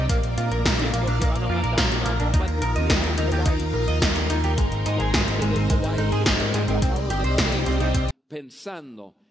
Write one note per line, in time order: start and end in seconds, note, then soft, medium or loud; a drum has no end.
0.09 0.20 A#1 loud
0.09 0.16 A#3 medium
0.09 2.31 A#3 medium
0.09 6.78 A#4 medium
0.09 2.32 D5 medium
0.09 2.32 F5 medium
0.09 kick loud
0.09 closed hi-hat medium
0.23 0.34 A#1 medium
0.23 closed hi-hat soft
0.37 0.48 A#2 medium
0.37 0.48 F4 medium
0.37 closed hi-hat medium
0.51 0.62 A#1 medium
0.51 0.62 A#4 medium
0.51 closed hi-hat soft
0.65 0.76 A#1 loud
0.65 0.72 A#4 medium
0.65 kick loud
0.65 snare loud
0.65 closed hi-hat medium
0.79 0.90 A#1 medium
0.79 closed hi-hat soft
0.93 1.04 A#1 medium
0.93 1.01 A#3 medium
0.93 closed hi-hat medium
1.07 1.18 A#1 medium
1.07 1.15 D4 medium
1.07 closed hi-hat soft
1.22 1.32 A#1 loud
1.22 1.29 A#3 medium
1.22 kick loud
1.22 closed hi-hat medium
1.36 1.46 A#1 medium
1.36 closed hi-hat soft
1.49 1.60 F2 medium
1.49 1.60 F4 medium
1.63 1.74 A#1 medium
1.63 1.74 A#4 medium
1.63 closed hi-hat soft
1.78 1.88 A#1 loud
1.78 1.85 A#4 medium
1.78 kick loud
1.78 snare loud
1.78 closed hi-hat loud
1.92 2.02 A#1 medium
1.92 closed hi-hat soft
2.05 2.16 A#1 medium
2.05 2.13 A#3 medium
2.05 closed hi-hat medium
2.20 2.30 A#1 medium
2.20 2.27 D4 medium
2.20 closed hi-hat soft
2.34 2.44 D#2 loud
2.34 6.78 D#4 medium
2.34 2.41 D#4 medium
2.34 4.56 F4 medium
2.34 kick loud
2.34 closed hi-hat medium
2.48 2.58 D#2 medium
2.48 closed hi-hat soft
2.62 2.72 A#1 medium
2.62 2.72 A#4 medium
2.62 closed hi-hat medium
2.76 2.86 D#2 medium
2.76 2.86 D#5 medium
2.76 closed hi-hat soft
2.90 3.00 D#2 medium
2.90 2.97 D#5 medium
2.90 kick loud
2.90 snare loud
2.90 closed hi-hat medium
3.04 3.14 D#2 medium
3.04 closed hi-hat soft
3.18 3.28 D#2 medium
3.18 3.25 D#4 medium
3.18 closed hi-hat medium
3.32 3.42 D#2 medium
3.32 3.39 G4 medium
3.32 closed hi-hat soft
3.46 3.56 D#2 loud
3.46 3.53 D#4 medium
3.46 kick loud
3.46 closed hi-hat loud
3.60 3.70 D#2 medium
3.60 closed hi-hat soft
3.74 3.84 A#1 medium
3.74 3.84 A#4 medium
3.88 3.98 D#2 medium
3.88 3.98 D#5 medium
3.88 closed hi-hat soft
4.02 4.12 D#2 loud
4.02 4.09 D#5 medium
4.02 kick loud
4.02 snare loud
4.02 closed hi-hat medium
4.16 4.26 D#2 medium
4.16 closed hi-hat soft
4.30 4.40 D#2 medium
4.30 4.37 D#4 medium
4.30 closed hi-hat medium
4.44 4.54 D#2 medium
4.44 4.51 G4 medium
4.44 closed hi-hat soft
4.58 4.68 G#1 loud
4.58 6.80 G#3 medium
4.58 4.65 G#3 medium
4.58 6.80 C5 medium
4.58 kick loud
4.58 closed hi-hat medium
4.72 4.82 G#1 medium
4.72 closed hi-hat soft
4.86 4.96 G#2 medium
4.86 4.97 D#4 medium
4.86 closed hi-hat medium
5.00 5.10 G#1 medium
5.00 5.11 G#4 medium
5.00 closed hi-hat soft
5.14 5.24 G#1 loud
5.14 5.21 G#4 medium
5.14 kick loud
5.14 snare loud
5.14 closed hi-hat medium
5.28 5.38 G#1 medium
5.28 closed hi-hat soft
5.42 5.52 G#1 medium
5.42 5.49 G#3 medium
5.42 closed hi-hat medium
5.56 5.66 G#1 medium
5.56 5.63 C4 medium
5.56 closed hi-hat soft
5.70 5.80 G#1 loud
5.70 5.77 G#3 medium
5.70 kick loud
5.70 closed hi-hat medium
5.84 5.95 G#1 medium
5.84 closed hi-hat soft
5.98 6.09 G#1 medium
5.98 6.09 D#4 medium
5.98 closed hi-hat soft
6.12 6.23 G#2 medium
6.12 6.23 G#4 medium
6.12 closed hi-hat soft
6.26 6.37 G#1 loud
6.26 6.33 G#4 medium
6.26 kick loud
6.26 snare loud
6.26 closed hi-hat medium
6.40 6.51 G#2 medium
6.40 closed hi-hat soft
6.54 6.65 G#2 medium
6.54 6.61 G#3 medium
6.54 closed hi-hat medium
6.68 6.79 G#1 medium
6.68 6.75 C4 medium
6.68 closed hi-hat soft
6.82 6.93 C2 loud
6.82 8.11 C4 medium
6.82 6.89 C4 medium
6.82 8.11 G4 medium
6.82 8.11 D5 medium
6.82 8.11 D#5 medium
6.82 kick loud
6.82 closed hi-hat medium
6.96 7.07 C2 medium
6.96 closed hi-hat soft
7.10 7.21 G1 medium
7.10 7.21 G4 medium
7.10 closed hi-hat medium
7.24 7.35 C2 medium
7.24 7.35 C5 medium
7.24 closed hi-hat soft
7.38 7.49 C2 loud
7.38 7.45 C5 medium
7.38 kick loud
7.38 snare loud
7.38 closed hi-hat medium
7.52 7.63 C2 medium
7.52 closed hi-hat soft
7.66 7.77 C2 medium
7.66 7.73 C4 medium
7.66 closed hi-hat medium
7.80 7.91 C2 medium
7.80 7.87 D#4 medium
7.80 closed hi-hat soft
7.94 8.05 C2 loud
7.94 8.02 C4 medium
7.94 kick loud
7.94 closed hi-hat medium